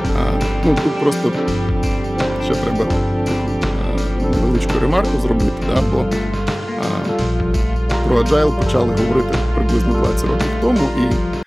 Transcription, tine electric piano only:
X:1
M:4/4
L:1/16
Q:"Swing 16ths" 1/4=84
K:Gm
V:1 name="Tine electric piano"
[F,CDA]6- [F,CDA] [F,CDA]4- [F,CDA] [F,CDc]4 | [F,CDA]6- [F,CDA] [F,CDA]4- [F,CDA] [F,CDc]4 | [G,FA]6- [G,FA] [G,FA]4- [G,FA] [G,Fb]4 | [G,FA]6- [G,FA] [G,FA]4- [G,FA] [G,Fb]4 |]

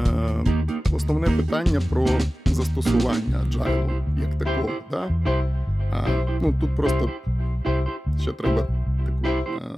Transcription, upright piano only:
X:1
M:4/4
L:1/8
Q:"Swing 16ths" 1/4=75
K:C
V:1 name="Upright piano"
z8 | z [EGc] z [EGc] z [EGc] z [EGc] | z [EGc] z [EGc] z [EGc] z [EGc] |]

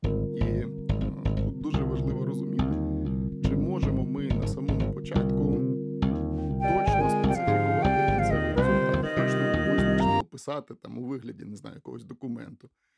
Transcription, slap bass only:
X:1
M:7/8
L:1/16
Q:1/4=123
K:Ablyd
V:1 name="Slap bass" clef=bass
A,,,2 z A,,,2 z2 A,,, A,,, z A,,, A,,, z2 | C,,3 C,2 z2 C,, E,,3 C,,2 z | A,,,2 z A,,,2 z2 A,,, A,,, z A,,, A,,, z2 | C,,3 C,2 z2 C,, E,,3 C,,2 z |
A,,,2 z C,, z A,,3 C,, z A,,,2 E,,2 | C,,2 z E,, z C,3 E,, z C,,2 G,,2 |]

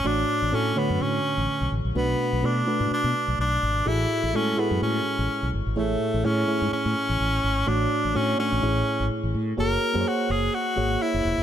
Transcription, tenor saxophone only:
X:1
M:4/4
L:1/8
Q:"Swing 16ths" 1/4=126
K:F#m
V:1 name="Tenor saxophone"
D2 C B, C3 z | B,2 D2 D2 D2 | E2 C B, C3 z | A,2 C2 C4 |
D2 C C3 z2 | ^A2 F G F2 E2 |]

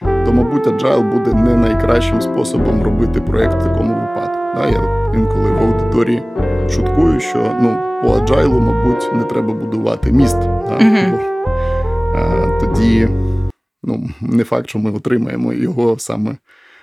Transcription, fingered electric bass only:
X:1
M:4/4
L:1/16
Q:"Swing 16ths" 1/4=71
K:F
V:1 name="Fingered electric bass" clef=bass
F,,,2 z4 G,,,2 F,,,2 z2 E,,,3 ^F,,, | F,,,2 z4 G,,,6 z2 F,,,2- | F,,,2 z4 G,,,2 A,,,2 z4 z C,, | F,,,2 z4 E,,,6 _G,,,4 |]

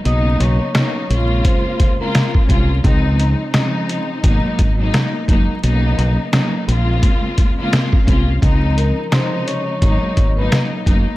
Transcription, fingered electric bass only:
X:1
M:4/4
L:1/16
Q:"Swing 16ths" 1/4=86
K:Db
V:1 name="Fingered electric bass" clef=bass
_C,,2 C,, z3 B,,,2 z6 =C,,2 | D,,3 z4 z A,,, z A,,,2 z2 G,,, z | _C,,2 C,, z3 B,,,2 z6 =C,,2 | D,,3 z4 z A,,, z A,,,2 z2 G,,, z |]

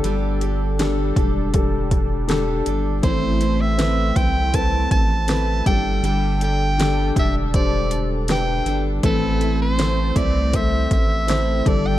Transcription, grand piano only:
X:1
M:4/4
L:1/8
Q:1/4=80
K:Ador
V:1 name="Grand piano"
[DGA]2 [DGA]2 [DGA]2 [DGA]2 | [CAc]2 [CAB]2 [CAB]2 [CAB] [DGA]- | [DGA]2 [DGA]2 [DGc]2 [DGB]2 | [CAB]2 [CAc]2 [CAc]2 [CAc] [DGA] |]
V:2 name="Grand piano" clef=bass
[G,,D,]2 z6 | [A,,E,]3 z4 [G,,D,]- | [G,,D,]2 z6 | [A,,E,]3 z4 [G,,D,] |]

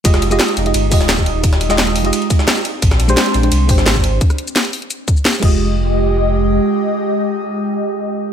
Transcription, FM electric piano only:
X:1
M:4/4
L:1/16
Q:1/4=173
K:Fdor
V:1 name="FM electric piano"
[A,FGe]3 [A,FGe]4 [A,FGe]3 [A,FGe]6- | [A,FGe]3 [A,FGe]4 [A,FGe]6- [A,FGe] z2 | z3 [A,DGc]4 [A,DGc]3 [A,DGc]6 | z12 z2 [A,FGe]2- |
[A,FGe]16- | [A,FGe]16 |]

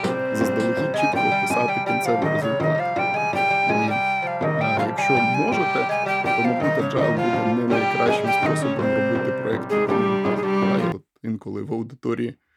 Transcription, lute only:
X:1
M:6/8
L:1/16
Q:3/8=110
K:Cphr
V:1 name="Lute" clef=bass
C,8- C,2 A,2 | G,2 G,2 A,2 G,2 G,2 F,2 | E,2 D,2 E,3/2 G,/2 F,2 G,2 A,2 | G,2 G,2 A,2 G,4 F,2 |
E,2 G,2 F,2 G,2 G,4 | G,4 A,2 G,2 G,2 F,2 | E,2 D,2 E,2 F,3/2 G,/2 F,2 z2 | G,4 A,2 G,2 E,2 D,2 |
C,8 z2 A,,2 | G,,4 A,,2 G,,6 |]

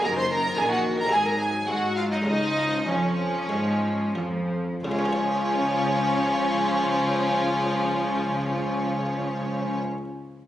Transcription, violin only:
X:1
M:4/4
L:1/16
Q:1/4=85
K:Db
V:1 name="Violin"
B c B2 A G2 B A B A2 G2 F E | E4 D8 z4 | F16- | F16 |]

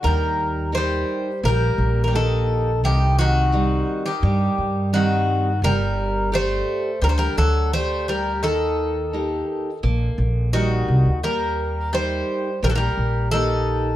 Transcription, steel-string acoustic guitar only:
X:1
M:4/4
L:1/8
Q:1/4=86
K:none
V:1 name="Steel-string acoustic guitar"
_E,2 [_EG_B]2 _B,2 [B,EG]2 | C,2 [G,C_E]2 G,2 [G,CE]2 | G,2 [GAd]2 D,2 [Gd]2 | _E,2 [_B,_EG]2 B,2 [G,E_B]2 |
_B,2 [_EG_B]2 B,2 [B,EG]2 |]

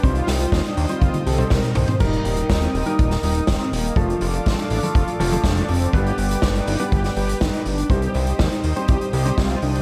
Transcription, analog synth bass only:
X:1
M:4/4
L:1/8
Q:1/4=122
K:Cdor
V:1 name="Analog synth bass" clef=bass
C,, C,, E,, E,, C,, C,, C,, C,, | E,,, E,,, E,,, E,,, E,,, E,,, E,,, E,,, | F,,, F,,, A,,, A,,, F,,, F,,, F,,, F,,, | G,,, G,,, G,,, G,,, G,,, G,,, G,,, G,,, |
C,, C,, E,, E,, C,, C,, C,, C,, |]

